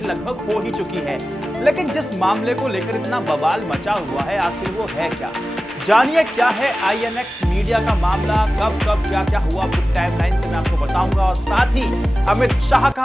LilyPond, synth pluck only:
\new Staff \with { instrumentName = "Synth pluck" } { \time 4/4 \key d \minor \tempo 4 = 130 a''8 r16 a''8. a''8. g''8. a''4 | a''8 r16 a''8. a''8. g''8. a''4 | bes''8 r16 bes''8. bes''8 bes''8 r16 bes''8. bes''8 | a''8 r16 a''16 a''8 r16 a''16 a''8 a''8 r4 |
a''8 r16 a''8. a''8. g''8. c'''16 c'''16 g''8 | a''8 r16 a''8. a''8. g''8. c'''16 c'''16 g''8 | bes''8 r16 bes''8. bes''8. g''8. c'''16 c'''16 g''8 | }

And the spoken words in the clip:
लगभग हो ही चुकी है। लेकिन जिस मामले को लेकर इतना बवाल मचा हुआ है, आखिर वो है क्या? जानिए क्या है आईएनएक्स मीडिया का मामला, कब कब क्या क्या हुआ, पूरी टाइमलाइन से मैं आपको बताऊँगा। और साथ ही अमित शाह का